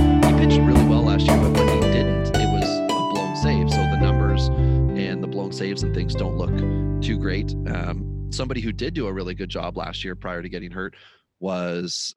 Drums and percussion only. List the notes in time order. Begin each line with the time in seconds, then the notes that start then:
0.23 cajon slap
0.50 cajon slap
0.75 cajon bass, cajon slap
0.89 cajon slap
1.28 cajon slap
1.43 cajon bass
1.55 cajon slap
1.68 cajon slap